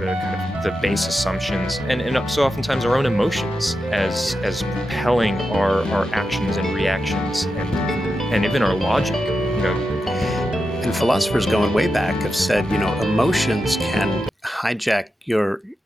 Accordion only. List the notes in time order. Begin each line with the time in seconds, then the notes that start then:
0.24 D4 F#4 A4
0.86 E4 G4 B4
1.48 E4 G4 B4
2.11 D4 F#4 A4
2.73 D4 F#4 C5
3.35 C4 E4 A4
3.98 C4 E4 A4
4.61 D4 F#4 B4
5.24 D4 F#4 A4
5.86 E4 G4 B4
6.32 E4 G4 B4
6.48 E4 G4 A4
7.10 D4 F#4 A4
7.57 D4 F#4 A4
7.73 D4 F#4 A4
8.35 C4 E4 A4
8.82 C4 E4 A4
8.96 C4 E4 A4
9.59 D4 F#4 B4
10.06 D4 F#4 B4
10.22 D4 F#4 B4
10.84 E4 G4 B4
11.31 E4 G4 B4
11.46 E4 G4 D5
12.08 D4 F#4 A4
12.55 D4 F#4 A4
12.70 D4 F#4 A4
13.33 C4 E4 A4
13.80 C4 E4 A4
13.96 C4 E4 A4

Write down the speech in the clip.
the kind of the mm-hmm. base assumptions and and so oftentimes our own emotions as yes. as propelling our our actions and reactions and and and even our logic you know and philosophers going way back have said, you know, emotions can hijack your